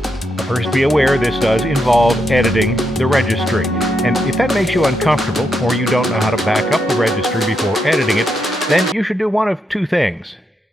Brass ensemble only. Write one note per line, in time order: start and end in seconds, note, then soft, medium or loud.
0.64 0.69 F#3 medium
0.64 0.69 C#4 medium
0.64 0.69 F#4 loud
0.90 1.57 F#3 medium
0.90 1.57 C#4 medium
0.90 1.57 F#4 medium
1.59 1.63 F#3 medium
1.59 1.63 C#4 medium
1.59 1.63 F#4 medium
3.39 3.43 F#3 medium
3.39 3.43 C#4 medium
3.39 3.43 F#4 loud
3.64 4.31 F#3 medium
3.64 4.31 C#4 medium
3.64 4.31 F#4 medium
6.13 6.18 F#3 medium
6.13 6.18 C#4 medium
6.13 6.18 F#4 loud
6.39 7.05 F#3 medium
6.39 7.05 C#4 medium
6.39 7.05 F#4 medium
7.07 7.12 F#3 medium
7.07 7.12 C#4 medium
7.07 7.12 F#4 medium
8.87 8.92 F#3 medium
8.87 8.92 C#4 medium
8.87 8.92 F#4 loud